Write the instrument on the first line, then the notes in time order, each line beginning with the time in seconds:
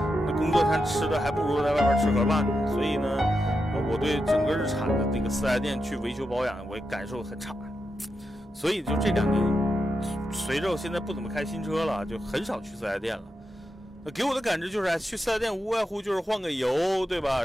grand piano
Already playing: G#1 D#2 D#3 G#3 C6
0.13 F#4
0.34 D#4
0.53 G#4 G#5
0.74 F#5
0.95 G#4
1.16 F#5
1.36 G#4
1.58 F#5
1.78 C#2 F5
2.03 G#2
2.25 C#3
2.47 G#3
2.71 F4
2.96 C#4
3.19 G#1 F#5
3.46 D#2
3.73 C3
4.01 G#3
4.28 D#4 D#5
4.60 C4
4.86 C#2 C#3 G#3 C#5
4.90 F4
8.87 C#2
8.97 G#2
9.07 F3
9.16 G#3
9.26 C#4
9.35 F4